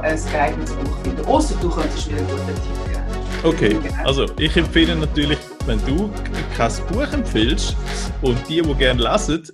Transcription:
Already playing: detuned saw bass F#1, supersaw synth F#3 F#4 G#4 A#4 F5
0.10 synth arpeggio sound F4, closed hi-hat
0.29 synth arpeggio sound C#5, clap, closed hi-hat
0.39 detuned saw bass F#1, supersaw synth F#3 F#4 G#4 A#4 D#5, synth arpeggio sound G#4
0.47 synth pluck B3 B4, closed hi-hat
0.58 synth arpeggio sound A#4
0.67 synth pluck C#4 C#5, closed hi-hat
0.77 synth arpeggio sound C#5
0.85 synth pluck C#4 C#5, kick, open hi-hat
0.96 synth arpeggio sound F4
1.05 synth pluck C#4 C#5, synth arpeggio sound F4, kick, closed hi-hat
1.24 synth arpeggio sound F#4, closed hi-hat
1.34 detuned saw bass F#1, supersaw synth F#3 G#4 F5, kick
1.43 synth arpeggio sound G#4, closed hi-hat
1.61 synth arpeggio sound F4, kick, closed hi-hat
1.80 synth arpeggio sound C#5, clap, closed hi-hat
1.91 synth arpeggio sound G#4
1.99 kick, closed hi-hat
2.10 detuned saw bass F#2, supersaw synth F#3 F#4 G#4 A#4 F5, synth arpeggio sound A#4
2.18 closed hi-hat
2.29 synth pluck C#4 C#5, synth arpeggio sound C#5
2.37 detuned saw bass F#2, supersaw synth F#3 F#4 G#4 A#4 F5, open hi-hat
2.48 synth arpeggio sound F4
2.56 detuned saw bass F#1, supersaw synth F#3 F#4 A4 C#5 E5, synth pluck C#4 C#5, synth arpeggio sound F#4, kick, closed hi-hat
2.75 synth arpeggio sound A4, closed hi-hat
2.86 detuned saw bass F#1, supersaw synth F#3 F#4 A4 C#5 E5, synth pluck C#4 C#5, kick
2.94 synth arpeggio sound C#5, closed hi-hat
3.13 synth arpeggio sound F#4, closed hi-hat
3.32 synth arpeggio sound F#5, clap, closed hi-hat
3.42 detuned saw bass F#1, supersaw synth F#3 F#4 A4 C#5 E5, synth arpeggio sound C#5
3.51 synth pluck B3 B4, closed hi-hat
3.62 synth arpeggio sound D5
3.70 synth pluck C#4 C#5, closed hi-hat
3.81 synth arpeggio sound F#5
3.89 synth pluck C#4 C#5, kick, open hi-hat
4.00 synth arpeggio sound D#4
4.08 synth pluck C#4 C#5, synth arpeggio sound D#4, kick, closed hi-hat
4.27 synth arpeggio sound F#4, closed hi-hat
4.38 detuned saw bass B1, supersaw synth B3 F#4 A#4 C#5 D#5, kick
4.46 synth arpeggio sound A#4, closed hi-hat
4.65 synth arpeggio sound D#4, kick, closed hi-hat
4.84 synth arpeggio sound D#5, clap, closed hi-hat
4.95 synth arpeggio sound A#4
5.03 kick, closed hi-hat
5.14 synth arpeggio sound B4
5.22 detuned saw bass B1, supersaw synth B3 F#4 A#4 C#5 D#5, closed hi-hat
5.33 synth pluck F#4 F#5, synth arpeggio sound D#5
5.41 open hi-hat
5.51 synth arpeggio sound D#4
5.60 detuned saw bass F#1, supersaw synth F#3 F#4 G#4 A#4 F5, synth pluck C#4 C#5, kick, closed hi-hat, crash
5.79 closed hi-hat
5.89 detuned saw bass F#1, supersaw synth F#3 F#4 A#4 F5, synth pluck C#4 C#5, kick
5.98 closed hi-hat
6.17 closed hi-hat
6.36 clap, closed hi-hat
6.46 detuned saw bass F#1, supersaw synth F#3 F#4 G#4 A#4 D#5
6.55 synth pluck B3 B4, closed hi-hat
6.74 synth pluck C#4 C#5, closed hi-hat
6.93 synth pluck C#4 C#5, kick, open hi-hat
7.12 synth pluck C#4 C#5, kick, closed hi-hat
7.31 closed hi-hat
7.41 detuned saw bass F#1, supersaw synth F#3 F#4 G#4 A#4, kick
7.50 closed hi-hat
7.69 kick, closed hi-hat
7.88 clap, closed hi-hat
8.07 kick, closed hi-hat
8.26 detuned saw bass F#1, supersaw synth F#3 F#4 G#4 A#4 F5, closed hi-hat
8.36 synth pluck C#4 C#5
8.45 open hi-hat
8.64 detuned saw bass F#1, supersaw synth F#3 F#4 A4 C#5 E5, synth pluck D4 D5, kick, closed hi-hat
8.83 closed hi-hat
8.93 detuned saw bass F#1, supersaw synth F#3 C#5 E5, synth pluck D4 D5, kick
9.02 closed hi-hat
9.21 closed hi-hat

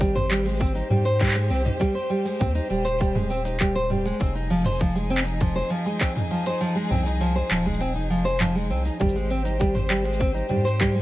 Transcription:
Already playing: analog synth bass G#1, string quartet G4 C5
0.01 nylon-string guitar G3, kick, closed hi-hat, cabasa
0.15 nylon-string guitar C5, mid tom, cabasa
0.30 nylon-string guitar G3, clap
0.45 nylon-string guitar G#3, closed hi-hat, cabasa
0.56 nylon-string guitar C4, cabasa
0.61 kick, closed hi-hat, cabasa
0.66 cabasa
0.75 nylon-string guitar D#4, cabasa
0.90 analog synth bass G#2, nylon-string guitar G3, mid tom
1.05 nylon-string guitar C5, closed hi-hat, cabasa
1.20 nylon-string guitar G3, kick, clap, closed hi-hat, cabasa
1.24 clap
1.26 clap
1.28 clap
1.31 clap
1.33 nylon-string guitar G#3, clap
1.50 analog synth bass C2, nylon-string guitar C4
1.65 nylon-string guitar D#4, closed hi-hat, mid tom, cabasa
1.79 nylon-string guitar G3, kick, closed hi-hat, cabasa
1.95 nylon-string guitar C5, cabasa
1.99 cabasa
2.01 cabasa
2.04 cabasa
2.07 cabasa
2.09 nylon-string guitar G3, cabasa
2.25 nylon-string guitar G#3, closed hi-hat, cabasa
2.29 cabasa
2.31 cabasa
2.34 cabasa
2.36 cabasa
2.39 analog synth bass D#2, nylon-string guitar C4, kick, closed hi-hat, mid tom, cabasa
2.41 cabasa
2.55 nylon-string guitar D#4, cabasa
2.70 analog synth bass D#1, nylon-string guitar G3
2.85 nylon-string guitar C5, closed hi-hat, cabasa
3.00 nylon-string guitar G3, kick, closed hi-hat, cabasa
3.15 nylon-string guitar G#3, mid tom, cabasa
3.30 nylon-string guitar C4
3.45 nylon-string guitar D#4, closed hi-hat, cabasa
3.60 nylon-string guitar G3, kick, clap, closed hi-hat, cabasa
3.75 nylon-string guitar C5, cabasa
3.90 nylon-string guitar G3, mid tom
4.05 nylon-string guitar G#3, closed hi-hat, cabasa
4.20 analog synth bass F1, string quartet F3 D#4 G#4, nylon-string guitar C4, kick, closed hi-hat, cabasa
4.35 nylon-string guitar D#4
4.50 nylon-string guitar F3
4.65 nylon-string guitar C5, closed hi-hat, mid tom, cabasa
4.71 cabasa
4.75 cabasa
4.80 nylon-string guitar F3, kick, closed hi-hat, cabasa
4.86 cabasa
4.91 cabasa
4.95 nylon-string guitar G#3, cabasa
5.10 nylon-string guitar C4
5.18 clap
5.25 nylon-string guitar D#4, closed hi-hat, cabasa
5.41 nylon-string guitar F3, kick, closed hi-hat, mid tom, cabasa
5.55 nylon-string guitar C5, cabasa
5.70 nylon-string guitar F3
5.86 nylon-string guitar G#3, closed hi-hat, cabasa
6.01 nylon-string guitar C4, kick, clap, closed hi-hat, cabasa
6.15 nylon-string guitar D#4, mid tom, cabasa
6.31 nylon-string guitar F3
6.46 nylon-string guitar C5, closed hi-hat
6.61 nylon-string guitar F3, closed hi-hat, cabasa
6.75 nylon-string guitar G#3, cabasa
6.90 analog synth bass C2, nylon-string guitar C4, mid tom
7.06 nylon-string guitar D#4, closed hi-hat, cabasa
7.21 nylon-string guitar F3, closed hi-hat, cabasa
7.36 nylon-string guitar C5, cabasa
7.51 analog synth bass D#1, nylon-string guitar F3, clap
7.66 nylon-string guitar G#3, closed hi-hat, mid tom
7.74 cabasa
7.80 nylon-string guitar C4, closed hi-hat, cabasa
7.95 analog synth bass F1, nylon-string guitar D#4, cabasa
8.10 nylon-string guitar F3
8.25 nylon-string guitar C5, closed hi-hat, cabasa
8.40 analog synth bass F1, nylon-string guitar F3, clap, closed hi-hat, mid tom, cabasa
8.55 nylon-string guitar G#3, cabasa
8.70 analog synth bass C2, nylon-string guitar C4
8.85 nylon-string guitar D#4, cabasa
9.00 analog synth bass G#1, nylon-string guitar G3, string quartet G4 C5, kick, closed hi-hat, mid tom
9.09 cabasa
9.16 nylon-string guitar G#3, cabasa
9.30 nylon-string guitar C4
9.45 nylon-string guitar D#4, closed hi-hat, cabasa
9.60 nylon-string guitar G3, kick, closed hi-hat, cabasa
9.75 nylon-string guitar C5, mid tom, cabasa
9.90 nylon-string guitar G3, clap
10.04 nylon-string guitar G#3, closed hi-hat
10.13 closed hi-hat, cabasa
10.19 nylon-string guitar C4, kick, cabasa
10.34 nylon-string guitar D#4, cabasa
10.49 analog synth bass G#2, nylon-string guitar G3, mid tom
10.65 nylon-string guitar C5, cabasa
10.80 nylon-string guitar G3, kick, clap, closed hi-hat, cabasa
10.95 nylon-string guitar G#3, cabasa

